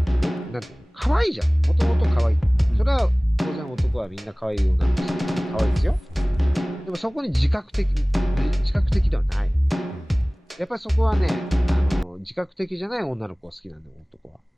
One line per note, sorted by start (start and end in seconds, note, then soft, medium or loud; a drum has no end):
0.07 0.21 B1 medium
0.07 snare soft
0.23 snare loud
0.23 closed hi-hat medium
0.62 closed hi-hat medium
1.02 1.22 B1 medium
1.02 closed hi-hat medium
1.41 2.38 D2 medium
1.41 closed hi-hat medium
1.64 closed hi-hat soft
1.80 snare loud
1.80 closed hi-hat medium
2.04 snare medium
2.20 closed hi-hat medium
2.43 2.96 B1 medium
2.43 kick medium
2.59 kick loud
2.59 closed hi-hat medium
2.99 3.19 B1 medium
2.99 closed hi-hat medium
3.21 3.36 A1 loud
3.39 snare loud
3.39 closed hi-hat medium
3.78 kick loud
3.78 closed hi-hat medium
4.18 closed hi-hat medium
4.57 4.77 B1 loud
4.57 closed hi-hat medium
4.79 4.94 B1 loud
4.79 snare soft
4.97 snare medium
4.97 closed hi-hat medium
5.08 snare medium
5.08 closed hi-hat medium
5.19 snare medium
5.19 closed hi-hat medium
5.28 snare medium
5.28 closed hi-hat medium
5.36 snare loud
5.36 closed hi-hat medium
5.58 5.73 B1 medium
5.58 snare loud
5.58 closed hi-hat medium
5.76 5.96 F#1 loud
5.76 kick loud
5.76 closed hi-hat medium
6.14 6.34 F#1 medium
6.14 snare soft
6.14 closed hi-hat medium
6.37 6.52 C#2 loud
6.37 snare medium
6.55 snare loud
6.55 closed hi-hat medium
6.95 closed hi-hat medium
7.33 7.53 C#2 medium
7.33 closed hi-hat medium
7.73 8.70 F#1 medium
7.73 closed hi-hat medium
7.97 closed hi-hat soft
8.14 snare loud
8.14 closed hi-hat medium
8.37 snare medium
8.53 closed hi-hat medium
8.75 9.28 F#1 medium
8.75 kick loud
8.92 kick loud
8.92 closed hi-hat medium
9.31 9.51 F#1 medium
9.31 closed hi-hat medium
9.54 9.68 C#2 medium
9.71 snare loud
9.71 closed hi-hat medium
10.10 kick medium
10.10 closed hi-hat medium
10.50 closed hi-hat medium
10.89 11.08 C#2 medium
10.89 closed hi-hat medium
11.11 11.26 C#2 medium
11.11 snare soft
11.29 snare loud
11.29 closed hi-hat medium
11.50 11.65 B1 loud
11.50 snare loud
11.50 closed hi-hat medium
11.68 11.88 C#2 loud
11.68 snare loud
11.68 closed hi-hat medium
11.90 12.03 F#1 medium
11.90 snare loud
11.90 closed hi-hat medium